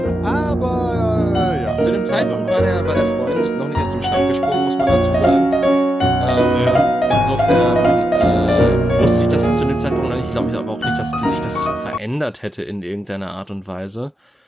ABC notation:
X:1
M:3/4
L:1/16
Q:1/4=154
K:Ebm
V:1 name="Grand piano"
B8- B2 z2 | g3 e B3 d e3 d | B3 c d3 c B4 | b3 g d3 f g3 f |
d3 e f3 e d4 | ^f3 ^d =B3 d =f3 d | a3 f c3 e f3 e | f3 =d ^A3 _d =d3 B |
A4 G6 z2 | [gg']3 e' [Bb]3 d' [ee']3 d' |]
V:2 name="Grand piano" clef=bass
[B,,,,B,,,]2 [G,B,E]2 [B,,,,B,,,]2 [G,B,E]2 [B,,,,B,,,]2 [F,B,=D]2 | [E,,,E,,]4 [G,B,E]4 [G,B,E]4 | [G,,,G,,]4 [G,B,E]4 [G,B,E]4 | [G,,,G,,]4 [G,DG]4 [G,DG]4 |
[B,,,,B,,,]4 [G,DG]4 [G,DG]4 | [=B,,,,=B,,,]4 [^F,=B,^D]4 [F,B,D]4 | [A,,,A,,]4 [F,CE]4 [F,CE]4 | [B,,,,B,,,A,C=D]4 [=B,,,,=B,,,^F,^A,^D]4 [_B,,,,_B,,,_A,B,=F]4 |
[E,,,E,,]4 [G,B,E]4 [G,B,E]4 | E,,4 [G,B,E]8 |]